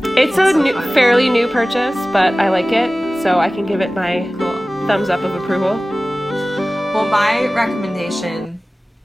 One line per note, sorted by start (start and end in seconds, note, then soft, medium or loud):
0.02 0.41 G3 medium
0.02 1.92 G3 medium
0.02 0.41 C4 medium
0.02 4.35 D4 medium
0.02 0.41 D4 medium
0.02 0.42 G4 loud
0.02 0.33 A4 loud
0.02 1.92 C5 medium
0.02 3.27 D5 medium
0.31 0.60 G4 medium
0.45 0.81 G3 medium
0.45 0.82 C4 medium
0.45 0.82 D4 medium
0.45 0.82 G4 medium
0.59 0.75 B4 loud
0.74 0.81 A4 medium
0.79 0.87 B4 medium
0.84 1.10 G3 medium
0.84 1.10 C4 medium
0.84 1.10 D4 medium
0.84 1.10 G4 medium
0.84 1.02 A4 medium
1.01 1.12 G4 medium
1.12 1.33 G3 medium
1.12 1.33 C4 medium
1.12 1.33 D4 medium
1.12 1.33 G4 medium
1.12 1.57 A4 loud
1.54 1.91 G3 medium
1.54 1.91 C4 medium
1.54 1.91 D4 medium
1.54 1.91 G4 medium
1.54 1.94 G4 medium
1.93 2.19 G3 medium
1.93 3.29 G3 medium
1.93 2.19 B3 medium
1.93 2.19 D4 medium
1.93 2.19 G4 medium
1.93 2.24 G4 medium
1.93 3.29 B4 medium
2.21 2.59 G3 medium
2.21 2.60 B3 medium
2.21 2.60 D4 medium
2.21 3.85 E4 medium
2.21 2.60 G4 loud
2.63 3.00 G3 medium
2.63 3.00 B3 medium
2.63 3.00 D4 medium
2.63 3.00 G4 medium
3.03 3.28 G3 medium
3.03 3.28 B3 medium
3.03 3.28 D4 medium
3.03 3.28 G4 medium
3.30 4.38 F#3 medium
3.30 3.51 A3 medium
3.30 3.51 C4 medium
3.30 3.51 D4 medium
3.30 3.51 F#4 medium
3.30 4.38 A4 medium
3.30 6.27 C5 medium
3.72 4.09 A3 medium
3.72 4.09 C4 medium
3.72 4.09 D4 medium
3.72 4.09 F#4 medium
4.12 4.37 A3 medium
4.12 4.37 C4 medium
4.12 4.37 D4 medium
4.12 4.37 F#4 medium
4.39 8.46 D3 medium
4.39 4.78 G3 medium
4.39 6.28 C4 medium
4.39 4.78 C4 medium
4.39 4.78 D4 medium
4.39 7.63 G4 medium
4.39 4.78 G4 loud
4.39 4.69 A4 medium
4.68 4.96 G4 medium
4.81 5.18 G3 medium
4.81 5.18 C4 medium
4.81 5.18 D4 medium
4.81 5.18 G4 medium
4.95 5.11 B4 medium
5.10 5.39 A4 medium
5.21 5.46 G3 medium
5.21 5.46 C4 medium
5.21 5.46 D4 medium
5.21 5.46 G4 medium
5.37 5.49 G4 medium
5.48 5.69 G3 medium
5.48 5.69 C4 medium
5.48 5.69 D4 medium
5.48 5.69 G4 medium
5.48 5.93 G4 medium
5.90 6.27 G3 medium
5.90 6.27 C4 medium
5.90 6.27 D4 medium
5.90 6.27 G4 medium
5.90 6.33 A4 medium
6.30 6.55 G3 medium
6.30 6.55 B3 medium
6.30 7.65 B3 medium
6.30 6.55 D4 medium
6.30 6.55 G4 medium
6.30 7.65 B4 medium
6.30 6.60 B4 medium
6.57 6.96 G3 loud
6.57 6.96 B3 medium
6.57 6.96 D4 medium
6.57 6.96 G4 loud
6.57 8.22 D5 loud
6.99 7.36 G3 medium
6.99 7.36 B3 medium
6.99 7.36 D4 medium
6.99 7.36 G4 medium
7.39 7.64 G3 medium
7.39 7.64 B3 medium
7.39 7.64 D4 medium
7.39 7.64 G4 medium
7.66 7.87 A3 medium
7.66 8.46 A3 medium
7.66 7.87 C4 medium
7.66 7.88 D4 medium
7.66 8.46 F#4 medium
7.66 7.88 F#4 loud
7.66 8.46 C5 medium
8.08 8.45 A3 medium
8.08 8.45 C4 medium
8.08 8.45 D4 medium
8.08 8.45 F#4 medium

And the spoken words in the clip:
It's a so new, fairly new purchase, but I like it, so I can give it my Cool. thumbs up of approval. Well, my recommendation